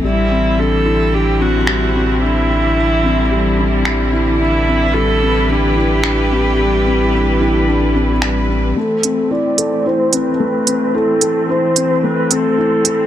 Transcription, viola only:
X:1
M:4/4
L:1/8
Q:1/4=110
K:Am
V:1 name="Viola"
E2 A2 G ^F3 | E6 z2 | E2 A2 G4- | G6 z2 |
A2 d2 c B3 | A2 c2 B A3 |]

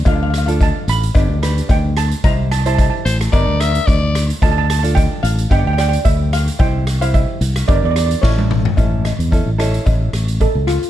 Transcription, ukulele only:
X:1
M:4/4
L:1/16
Q:"Swing 16ths" 1/4=110
K:Aphr
V:1 name="Ukulele"
[DFA]2 z [DFA]4 z [DG=B]2 [DGB]4 z2 | [EGc]2 z [EGc]3 z2 [DGB]4- [DGB] z3 | [DFA]2 z [DFA]4 z [DG=B]2 [DGd]4 z2 | [EGc]2 z [EGc]3 z2 [DGB]4 [^CEA]3 z |
[^CEA]2 z2 [CEA] z [CEA]4- [CEA] z4 z |]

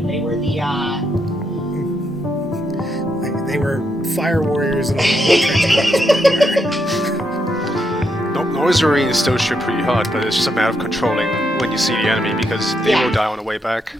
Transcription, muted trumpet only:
X:1
M:4/4
L:1/8
Q:"Swing 16ths" 1/4=109
K:Gmix
V:1 name="Muted trumpet"
z8 | z8 | z8 | d2 c B A G2 B |
A G6 z | c3 B A G2 A |]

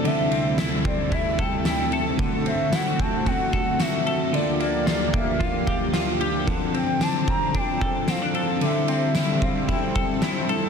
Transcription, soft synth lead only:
X:1
M:4/4
L:1/16
Q:1/4=112
K:Dm
V:1 name="Soft synth lead"
e4 z2 d2 e2 g2 g3 z | z2 e2 ^f2 a2 f4 e4 | d2 d2 d2 e2 f6 z2 | z2 g2 a2 b2 g4 f4 |
e2 e4 f2 g6 z2 |]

